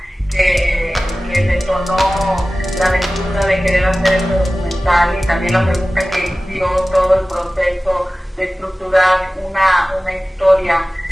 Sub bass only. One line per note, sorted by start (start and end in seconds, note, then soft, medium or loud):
0.18 0.40 G1 medium
0.44 0.55 F1 medium
0.57 1.19 D1 medium
1.35 1.49 G2 medium
1.48 1.59 A#1 medium
2.12 2.23 G1 medium
2.51 2.62 F1 medium
2.64 3.26 D1 medium
3.29 3.51 G1 medium
3.55 4.03 G1 loud
4.06 4.17 D1 medium
4.32 4.54 A#1 loud
4.58 4.69 G1 medium
4.71 5.32 F1 medium
5.49 5.63 A#2 medium
5.62 5.72 D2 medium
6.26 6.37 A#1 medium
6.65 6.76 G1 loud
6.78 7.39 F1 medium
7.43 7.64 A#1 medium
7.68 8.17 A#1 loud
8.20 8.31 F1 medium